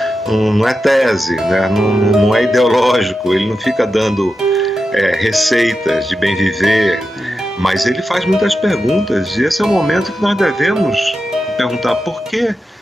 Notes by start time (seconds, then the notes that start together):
Already playing: E5
0.26 B4
0.63 E5
1.01 A4
1.38 E4
1.76 G4
2.13 D#5
2.32 D#4
2.70 F#4
2.89 D#5
3.26 B4
3.64 E5
4.02 B4
4.39 G4
4.76 E5
5.14 A#4
5.33 D#4
5.70 A#4
5.88 D#5
6.26 A#4
6.64 E4
7.01 B4
7.39 G4
7.76 E5
8.14 A#4
8.32 D#4
8.70 A#4
8.89 D#5
9.26 A#4
9.64 E4
10.01 B4
10.39 G4
10.76 E5
11.14 A#4
11.32 D#4
11.70 A#4
11.88 D#5
12.26 A#4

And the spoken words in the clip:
não, não é tese, né? não, uhum. não é ideológico, ele não fica dando é, receitas de bem viver, uhum. mas ele faz muitas perguntas e esse é o momento que nós devemos perguntar por que